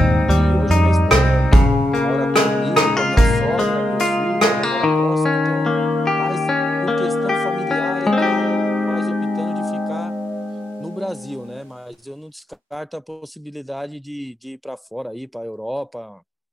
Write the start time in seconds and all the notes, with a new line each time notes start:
Already playing: D#2 G#2 G3 C4 D#4
0.29 D#2 G3, closed hi-hat
0.70 F2 D#4, closed hi-hat
1.10 C2 C4, cross-stick, closed hi-hat
1.53 C#3, kick, closed hi-hat
1.94 A#3, closed hi-hat
2.35 G#3, cross-stick, closed hi-hat
2.76 D#4, cross-stick, closed hi-hat
2.97 F4
3.17 A#3, kick, closed hi-hat
3.59 G#3, closed hi-hat
3.99 F4, closed hi-hat
4.41 G#3, cross-stick, closed hi-hat
4.63 A#3
4.84 D#3
5.25 C#4
5.66 A#3
6.07 G4
6.49 C#4
6.88 A#3
7.29 G4
7.71 C#4
8.07 G#3
8.13 C4
8.18 D#4
8.22 G4